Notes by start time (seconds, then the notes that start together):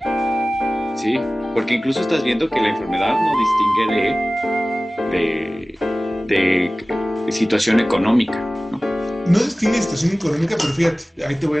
0.03 A#3 D4 E4 G4 C5 G5
0.60 A#3 D4 E4 G4 C5
1.15 A#3 D4 E4 G4 D5
1.44 G5
1.69 E5
1.95 A3 E4 F4 G4 C5
2.51 A3 E4 F4 G4 D5 A5
2.88 G5
3.05 A3 E4 F4 G4 D5 A5
3.34 C6
3.88 A3 C4 F4 G4 C5 F5
4.43 A3 C4 F4 G4 A4
4.97 A3 E4 F4 G4 C5
5.81 A3 E4 F4 G4 C5
6.35 A3 E4 F4 G4 C5
6.90 A3 E4 F4 G4 A4
7.73 A3 C#4 F4 G4 C5
8.28 A3 C#4 F4 G4 A4
8.82 A3 C#4 F4 G4 C#5
9.65 A3 E4 F4 G4 C5